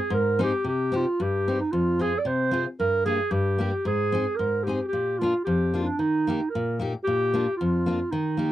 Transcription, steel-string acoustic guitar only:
0.10 0.51 G#2 medium
0.39 0.51 C4 medium
0.39 0.51 D#4 medium
0.39 0.52 G#4 medium
0.64 1.05 C3 medium
0.92 1.04 C4 medium
0.92 1.04 D#4 medium
0.92 1.05 G4 medium
1.20 1.60 G2 medium
1.48 1.59 C4 medium
1.48 1.59 D#4 medium
1.48 1.59 G4 medium
1.73 2.13 F2 medium
1.99 2.11 C4 medium
1.99 2.12 F4 medium
1.99 2.12 G#4 soft
2.25 2.65 C3 medium
2.51 2.64 C4 medium
2.51 2.64 F4 medium
2.51 2.65 G#4 medium
2.80 3.19 G2 medium
3.06 3.18 A#3 medium
3.06 3.18 D4 soft
3.06 3.18 G4 soft
3.31 3.71 G2 medium
3.58 3.71 A#3 medium
3.58 3.71 D4 soft
3.58 3.72 G4 medium
3.85 4.25 G#2 medium
4.12 4.24 C4 medium
4.12 4.25 D#4 medium
4.12 4.25 G#4 medium
4.39 4.79 G#2 medium
4.67 4.79 C4 medium
4.67 4.78 D#4 soft
4.67 4.79 G#4 medium
4.93 5.33 A#2 medium
5.21 5.33 A#3 medium
5.21 5.33 D4 medium
5.21 5.33 F4 medium
5.47 5.87 F2 medium
5.74 5.86 A#3 medium
5.74 5.86 D4 soft
5.74 5.86 F4 medium
5.99 6.40 D#3 medium
6.27 6.39 A#3 medium
6.27 6.40 D#4 medium
6.27 6.40 G4 medium
6.55 6.94 A#2 medium
6.80 6.92 A#3 medium
6.80 6.92 D#4 medium
6.80 6.93 G4 medium
7.07 7.47 A#2 medium
7.33 7.45 A#3 medium
7.33 7.46 D4 medium
7.33 7.45 F4 medium
7.61 8.00 F2 medium
7.86 7.98 A#3 medium
7.86 7.98 D4 medium
7.86 7.99 F4 medium
8.12 8.52 D#3 medium
8.37 8.51 A#3 soft
8.37 8.51 D#4 soft
8.37 8.52 G4 medium

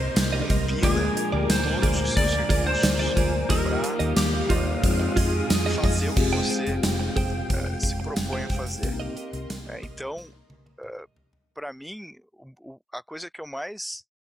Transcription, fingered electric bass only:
0.17 0.41 C2 loud
0.50 0.74 C2 medium
0.83 1.07 D2 loud
1.33 1.45 D2 loud
1.50 1.74 D2 loud
1.83 2.07 D2 loud
2.17 2.41 D2 loud
2.50 2.74 D2 loud
2.83 3.07 D2 loud
3.17 3.41 D2 loud
3.50 3.74 D#2 loud
4.00 4.12 D#2 loud
4.17 4.41 D#2 loud
4.50 4.74 D#2 loud
4.84 5.07 F2 medium
5.17 5.41 F2 loud
5.50 5.74 F2 loud
5.84 6.08 F2 medium
6.17 6.41 F1 loud
6.67 6.79 F1 loud
6.83 7.07 F1 loud
7.16 7.41 F1 loud
7.50 7.74 F1 loud
7.83 8.07 F1 medium
8.17 8.41 F1 loud
8.50 8.74 F1 loud
8.83 9.07 C2 loud
9.33 9.45 C2 loud
9.50 9.74 C2 loud
9.83 10.07 C2 loud
10.16 10.40 C2 loud
10.50 10.74 C2 loud
10.83 11.07 C2 loud
11.16 11.40 C2 medium

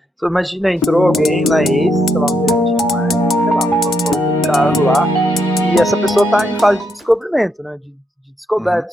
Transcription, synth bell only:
0.84 1.13 F#5 loud
1.15 1.24 D#5 medium
1.25 1.64 F#5 medium
1.67 1.84 G#5 medium
1.87 2.45 F#5 medium
2.49 2.78 A#5 medium
2.79 2.88 G#5 medium
2.90 3.28 G#5 medium
3.31 3.48 A#5 medium
3.51 3.69 A#5 medium
3.72 4.10 G#5 medium
4.13 4.42 F#5 medium
4.44 4.53 D#5 medium
4.54 4.93 F#5 medium
4.95 5.12 G#5 medium
5.15 5.73 F#5 medium
5.77 6.06 A#5 loud
6.08 6.17 G#5 medium
6.18 6.57 G#5 medium
6.59 6.77 A#5 medium
6.80 7.19 B5 medium
7.21 7.38 D#6 medium

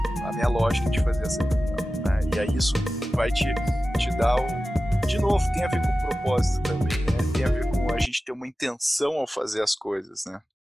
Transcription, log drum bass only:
0.43 0.67 F1 loud
0.70 0.84 C2 loud
0.86 0.96 A#1 loud
0.97 1.34 C2 loud
1.40 1.73 C2 loud
2.06 2.42 D#2 loud
2.48 2.58 C2 medium
3.14 3.37 G#1 loud
3.41 3.87 G#1 loud
3.95 4.18 A#1 loud
4.76 4.99 G#1 loud
5.03 5.16 C2 loud
5.19 5.28 B1 medium
5.30 5.67 D#2 loud
5.73 6.06 D#2 loud
6.38 6.75 F2 loud
6.81 6.91 D#2 medium
7.08 7.18 C#2 medium
7.19 7.33 D#2 loud
7.35 7.45 C#2 loud
7.46 7.69 F1 loud
7.73 8.05 F1 loud

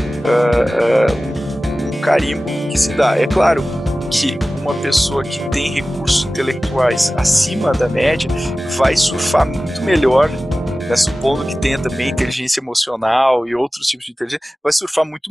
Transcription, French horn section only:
0.00 3.82 C4 medium
0.00 12.34 F4 medium
0.00 3.82 A4 medium
0.00 6.03 D5 medium
3.86 12.34 C4 medium
3.86 8.26 G4 medium
6.08 8.28 C5 medium
8.29 12.34 A4 medium
8.29 12.34 D#5 medium

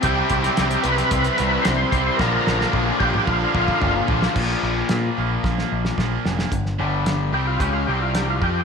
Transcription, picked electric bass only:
0.04 0.21 C2 medium
0.31 0.48 C2 loud
0.59 0.76 C2 loud
0.85 1.01 C2 medium
1.12 1.28 C2 medium
1.40 1.56 C2 medium
1.67 1.83 C2 loud
1.92 2.09 C2 medium
2.20 2.36 A#1 loud
2.47 2.64 A#1 loud
2.73 2.90 A#1 medium
3.00 3.17 A#1 medium
3.28 3.44 A#1 medium
3.55 3.71 A#1 medium
3.83 3.99 G1 medium
4.10 4.26 A#1 medium
4.36 4.54 A#1 medium
4.63 4.81 A#1 medium
4.91 5.09 A#2 medium
5.18 5.36 A#1 medium
5.44 5.62 A#1 medium
5.72 5.90 A#1 medium
5.98 6.17 A#1 medium
6.26 6.44 F1 medium
6.52 6.77 G1 medium
6.79 7.30 G1 medium
7.33 7.58 C2 medium
7.60 7.86 C#2 medium
7.88 8.39 C2 medium
8.41 8.64 F2 medium

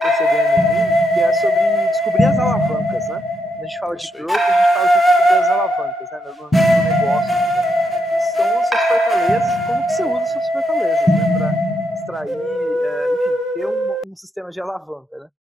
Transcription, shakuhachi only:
0.00 3.82 E5 medium
4.29 4.37 A5 medium
4.36 6.00 F5 loud
6.54 6.92 E5 loud
6.91 7.26 F5 medium
7.27 7.65 F5 medium
7.63 7.91 E5 medium
7.91 8.00 F5 medium
7.98 8.33 E5 medium
8.34 8.69 F5 medium
8.72 8.77 F5 medium
8.76 9.07 E5 medium
9.10 9.46 F5 medium
9.48 9.85 F5 medium
9.88 12.03 E5 medium
12.27 12.35 C5 soft
12.34 12.47 A#4 medium
12.47 13.57 B4 medium
13.58 14.04 C5 medium

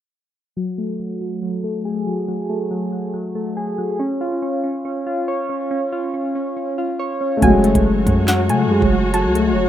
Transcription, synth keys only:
0.57 0.98 F#3 loud
0.78 1.63 A3 medium
0.99 1.20 F#3 medium
1.21 1.41 F#3 medium
1.42 2.05 F#3 medium
1.64 2.48 A3 medium
1.85 3.14 G#4 medium
2.07 2.27 F#3 medium
2.28 2.70 F#3 medium
2.49 3.34 A3 medium
2.71 2.91 F#3 medium
2.92 3.13 F#3 medium
3.14 3.77 F#3 medium
3.35 4.00 A3 medium
3.57 4.00 G#4 medium
3.78 4.00 F#3 medium
3.99 4.41 C#4 medium
4.21 5.05 F4 medium
4.42 4.62 C#4 medium
4.64 4.84 C#4 medium
4.85 5.48 C#4 medium
5.07 5.91 F4 medium
5.28 6.57 C#5 medium
5.49 5.70 C#4 medium
5.71 6.13 C#4 medium
5.92 6.77 F4 medium
6.14 6.34 C#4 medium
6.35 6.55 C#4 medium
6.57 7.20 C#4 medium
6.78 7.42 F4 medium
6.99 7.42 C#5 medium
7.21 7.42 C#4 medium
7.42 7.84 F#3 loud
7.64 8.48 A3 medium
7.85 8.06 F#3 medium
8.07 8.27 F#3 medium
8.28 8.91 F#3 medium
8.50 9.34 A3 medium
8.71 9.68 G#3 medium
8.92 9.13 F#3 medium
9.14 9.55 F#3 loud
9.35 9.68 A3 medium
9.57 9.68 F#3 medium

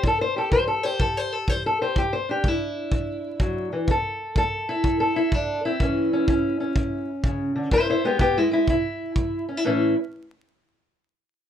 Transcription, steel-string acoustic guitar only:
0.04 0.49 A2 medium
0.04 0.21 A4 medium
0.21 0.37 C5 medium
0.36 0.83 G4 soft
0.36 0.52 A4 medium
0.52 0.96 E3 medium
0.52 0.67 C5 medium
0.68 0.83 A4 medium
0.83 1.80 G4 soft
0.83 1.01 C5 medium
1.01 1.45 E3 medium
1.01 1.17 A4 medium
1.17 1.33 C5 medium
1.33 1.49 A4 medium
1.48 1.93 E3 medium
1.48 1.65 C5 medium
1.66 1.81 A4 medium
1.81 1.94 G4 soft
1.81 1.97 C5 medium
1.97 2.41 E3 medium
1.97 2.13 G4 medium
2.13 2.28 C5 medium
2.29 3.86 D4 soft
2.29 2.48 G4 medium
2.44 2.88 G#3 medium
2.44 3.89 E4 loud
2.92 3.36 B2 medium
3.40 3.72 F#3 medium
3.73 3.88 E3 medium
3.89 4.33 D3 medium
3.89 4.36 A4 medium
4.37 4.81 F#3 medium
4.37 4.99 A4 loud
4.69 5.15 E4 medium
4.84 5.28 A2 medium
5.00 5.64 A4 medium
5.16 5.34 E4 medium
5.33 5.77 F#3 medium
5.33 5.65 D4 medium
5.65 5.78 C4 soft
5.65 7.08 E4 medium
5.81 6.25 A2 medium
5.81 6.28 E3 medium
5.81 6.12 C#4 soft
6.13 6.28 C#4 soft
6.28 6.72 E3 medium
6.28 6.59 C#4 medium
6.60 7.70 C#4 soft
6.76 7.21 A2 medium
7.25 7.55 C#3 medium
7.56 7.71 D3 medium
7.72 8.16 E3 medium
7.72 7.88 E4 medium
7.72 7.88 C5 medium
7.90 8.04 E4 medium
7.90 8.05 C5 medium
8.04 8.19 G#3 soft
8.04 8.19 B3 medium
8.04 8.20 G4 medium
8.20 8.36 G#3 medium
8.20 8.36 B3 medium
8.20 8.38 G4 medium
8.37 8.50 G#3 medium
8.37 8.52 E4 medium
8.51 8.67 G#3 medium
8.51 8.68 E4 medium
8.68 9.13 B2 medium
8.68 9.48 E4 medium
9.17 9.61 G#3 medium
9.48 9.57 C#4 soft
9.57 9.64 E4 soft
9.65 9.93 A2 medium
9.65 9.93 E3 medium
9.65 9.94 C#4 medium
9.65 9.95 E4 medium

